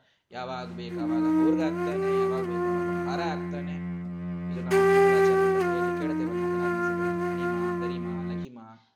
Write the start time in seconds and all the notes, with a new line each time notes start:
0.34 F2
0.90 F4
1.00 D#4
1.61 F4
1.92 G4
2.38 G4
2.44 F4
4.71 G4
5.61 F4
5.97 F4
6.02 D#4
6.27 F4
6.84 F2